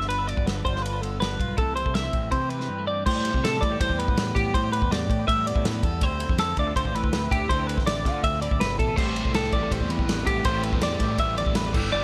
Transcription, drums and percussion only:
0.01 snare
0.10 ride
0.29 ride
0.37 kick
0.47 snare, ride
0.65 kick, ride
0.76 snare
0.86 ride
1.03 ride
1.22 snare, ride
1.40 kick, ride
1.58 kick, ride
1.77 ride
1.86 kick
1.95 snare, ride
2.13 kick, ride
2.32 kick, ride
2.50 ride
2.60 snare
3.06 kick, crash
3.25 ride
3.34 kick
3.45 snare, ride
3.62 kick, ride
3.81 kick, ride
3.90 kick
4.00 ride
4.08 kick
4.17 snare, ride
4.36 kick, ride
4.54 kick, ride
4.73 ride
4.82 kick
4.92 snare, ride
5.10 kick, ride
5.28 kick, ride
5.47 ride
5.56 kick
5.65 snare, ride
5.83 kick, ride
6.01 kick, ride
6.20 ride
6.29 kick
6.38 snare, ride
6.57 kick, ride
6.76 kick, ride
6.85 kick
6.95 ride
7.04 kick
7.13 snare, ride
7.31 kick, ride
7.50 kick, ride
7.69 ride
7.78 kick, snare
7.87 snare, ride
8.05 kick, snare, ride
8.24 kick, ride
8.42 ride
8.51 kick
8.61 snare, ride
8.79 kick, ride
8.98 kick, crash
9.16 ride
9.25 kick
9.34 snare, ride
9.44 snare
9.52 kick, ride
9.71 kick, ride
9.80 kick
9.90 ride
9.99 kick
10.09 snare, ride
10.27 kick, ride
10.45 kick, ride
10.63 ride
10.73 kick
10.81 snare, ride
11.00 kick, ride
11.18 kick, ride
11.38 ride
11.46 kick
11.55 snare, ride
11.74 kick, crash

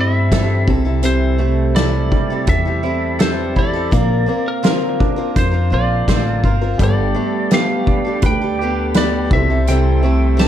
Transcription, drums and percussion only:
0.32 kick, snare, closed hi-hat
0.68 kick
1.03 closed hi-hat
1.76 snare, closed hi-hat
2.12 kick
2.47 kick, closed hi-hat
3.20 snare, closed hi-hat
3.56 kick
3.92 kick, closed hi-hat
4.64 snare, closed hi-hat
5.00 kick
5.36 kick, closed hi-hat
6.08 kick, snare, closed hi-hat
6.44 kick
6.79 kick, closed hi-hat
7.51 snare, closed hi-hat
7.87 kick
8.22 kick, closed hi-hat
8.94 snare, closed hi-hat
9.31 kick
9.67 closed hi-hat
10.39 snare, closed hi-hat

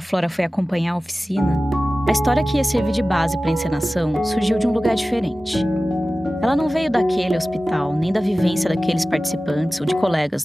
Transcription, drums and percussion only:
1.55 kendang slap
1.72 kendang high
1.91 kendang slap
2.07 kendang high
2.25 kendang slap
2.42 kendang low
2.60 kendang slap
2.78 kendang high, kendang low
3.12 kendang low
3.30 kendang slap
3.66 kendang slap
3.83 kendang high, kendang low
4.00 kendang slap
4.16 kendang high
4.34 kendang slap
4.69 kendang slap
4.85 kendang high, kendang low
5.04 kendang slap
5.39 kendang slap
5.55 kendang low
6.08 kendang slap
6.43 kendang slap
6.60 kendang high, kendang low
6.78 kendang slap
7.30 kendang high
7.48 kendang slap
7.67 kendang high
7.85 kendang slap
8.02 kendang low
8.20 kendang slap
8.38 kendang high, kendang low
8.74 kendang low
8.95 kendang slap
9.31 kendang slap
9.50 kendang high
9.69 kendang slap
9.87 kendang high
10.08 kendang slap

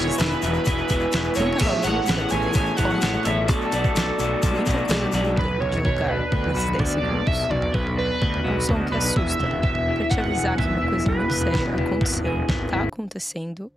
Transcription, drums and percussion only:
0.18 snare, open hi-hat, shaker
0.31 shaker
0.42 open hi-hat, shaker
0.54 shaker
0.65 kick, open hi-hat, shaker
0.78 shaker
0.89 kick, open hi-hat, shaker
1.00 shaker
1.12 snare, open hi-hat, shaker
1.24 shaker
1.35 snare, open hi-hat, shaker
1.59 kick, crash, shaker
1.83 open hi-hat, shaker
2.06 snare, open hi-hat, shaker
2.18 shaker
2.29 open hi-hat, shaker
2.42 shaker
2.53 kick, open hi-hat, shaker
2.66 shaker
2.77 kick, open hi-hat, shaker
2.90 shaker
3.01 snare, open hi-hat, shaker
3.13 shaker
3.25 open hi-hat, shaker
3.48 kick, open hi-hat, shaker
3.61 shaker
3.72 open hi-hat, shaker
3.84 kick, shaker
3.96 snare, open hi-hat, shaker
4.19 open hi-hat, shaker
4.43 kick, open hi-hat, shaker
4.55 shaker
4.66 kick, open hi-hat, shaker
4.77 shaker
4.89 snare, open hi-hat, shaker
5.12 snare, open hi-hat, shaker
5.24 shaker
5.37 kick, floor tom
5.62 mid tom
5.74 floor tom
5.85 kick
5.97 floor tom
6.32 kick
6.44 floor tom
6.79 kick, floor tom
7.27 kick, floor tom
7.51 mid tom
7.62 floor tom
7.74 kick
7.87 floor tom
8.22 kick
8.34 floor tom
8.69 kick, floor tom
9.16 kick, floor tom
9.40 mid tom
9.51 floor tom
9.63 kick
9.75 floor tom
10.11 kick
10.24 floor tom
10.58 kick, floor tom
11.06 kick, floor tom
11.30 mid tom
11.42 floor tom
11.54 kick, snare, mid tom
11.66 floor tom
11.78 mid tom
12.01 kick
12.14 floor tom
12.49 kick, snare, floor tom

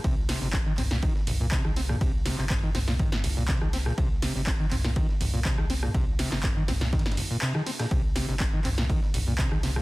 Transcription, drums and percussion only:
0.04 kick, ride
0.29 snare, open hi-hat
0.42 snare
0.53 kick, snare, clap, ride
0.78 clap, mid tom, open hi-hat, ride
0.91 snare, ride
1.03 kick, ride
1.16 snare
1.27 mid tom, open hi-hat, ride
1.51 kick, snare, clap, ride
1.65 cross-stick
1.76 snare, open hi-hat, ride
1.89 cross-stick, mid tom
2.01 kick, ride
2.26 snare, open hi-hat, ride
2.38 clap
2.50 kick, snare, clap, mid tom, ride
2.75 snare, mid tom, open hi-hat, ride
2.88 snare, ride
2.99 kick, mid tom, ride
3.12 snare, mid tom
3.24 open hi-hat, ride
3.48 kick, snare, clap, ride
3.61 cross-stick
3.73 snare, open hi-hat, ride
3.86 cross-stick
3.98 kick, ride
4.22 snare, open hi-hat
4.35 snare
4.47 kick, snare, clap, ride
4.71 clap, mid tom, open hi-hat, ride
4.84 snare, ride
4.96 kick, ride
5.09 snare
5.21 mid tom, open hi-hat, ride
5.45 kick, snare, clap, ride
5.58 cross-stick
5.70 snare, open hi-hat, ride
5.83 cross-stick, mid tom
5.94 kick, ride
6.19 snare, open hi-hat, ride
6.32 snare, clap
6.43 kick, snare, clap, mid tom, ride
6.68 snare, mid tom, open hi-hat, ride
6.81 snare, ride
6.93 kick, snare, mid tom, ride
6.99 snare, ride
7.06 snare, mid tom, ride
7.12 snare, ride
7.17 open hi-hat, ride
7.42 snare, clap, ride
7.55 cross-stick
7.67 snare, open hi-hat, ride
7.79 cross-stick, snare, ride
7.91 kick, ride
8.16 snare, open hi-hat
8.29 snare
8.40 kick, snare, clap, ride
8.65 clap, mid tom, open hi-hat, ride
8.78 snare, ride
8.90 kick, ride
9.03 snare
9.14 mid tom, open hi-hat, ride
9.38 kick, snare, clap, ride
9.52 cross-stick
9.63 snare, open hi-hat, ride
9.76 cross-stick, mid tom

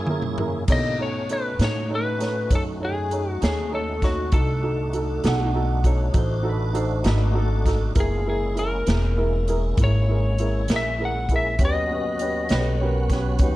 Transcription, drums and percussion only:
0.07 high tom
0.22 mid tom
0.38 mid tom
0.68 kick, closed hi-hat, crash
1.29 closed hi-hat
1.59 snare, closed hi-hat
2.20 snare, closed hi-hat
2.51 kick, closed hi-hat
3.11 closed hi-hat
3.42 snare, closed hi-hat
4.02 kick, snare, closed hi-hat
4.32 kick, closed hi-hat
4.93 closed hi-hat
5.24 snare, closed hi-hat
5.84 kick, closed hi-hat
6.14 kick, closed hi-hat
6.75 closed hi-hat
7.04 snare, closed hi-hat
7.66 kick, snare, closed hi-hat
7.95 kick, closed hi-hat
8.57 closed hi-hat
8.87 snare, closed hi-hat
9.48 closed hi-hat
9.77 kick, closed hi-hat
10.38 closed hi-hat
10.68 snare, closed hi-hat
11.29 kick, closed hi-hat
11.59 kick, closed hi-hat
12.19 closed hi-hat
12.49 snare, closed hi-hat
13.10 kick, snare, closed hi-hat
13.39 kick, closed hi-hat

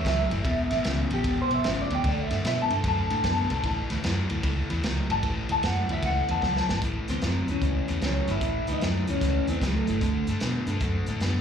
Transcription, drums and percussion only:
0.05 kick, snare, ride
0.31 ride
0.45 kick, ride
0.71 snare, ride
0.84 snare, ride
1.10 ride
1.24 kick, ride
1.51 ride
1.64 snare, ride
1.90 ride
2.04 kick, ride
2.31 snare, ride
2.45 snare, ride
2.70 ride
2.84 kick, ride
3.10 ride
3.24 kick, snare, ride
3.50 ride
3.63 kick, ride
3.90 snare, ride
4.04 snare, ride
4.30 ride
4.43 kick, ride
4.70 ride
4.83 snare, ride
5.10 ride
5.23 kick, ride
5.49 ride
5.63 snare, ride
5.89 ride
6.03 kick, ride
6.28 ride
6.42 kick, snare
6.57 snare
6.69 snare
6.82 kick, closed hi-hat
7.08 snare, closed hi-hat
7.22 snare, closed hi-hat
7.48 closed hi-hat
7.62 kick, closed hi-hat
7.88 closed hi-hat
8.02 snare, closed hi-hat
8.28 closed hi-hat
8.41 kick, closed hi-hat
8.67 closed hi-hat
8.81 snare, closed hi-hat
9.07 closed hi-hat
9.21 kick, closed hi-hat
9.47 closed hi-hat
9.61 kick, snare, closed hi-hat
9.87 closed hi-hat
10.01 kick, closed hi-hat
10.27 closed hi-hat
10.40 snare, closed hi-hat
10.67 closed hi-hat
10.80 kick, closed hi-hat
11.06 closed hi-hat
11.20 snare, closed hi-hat

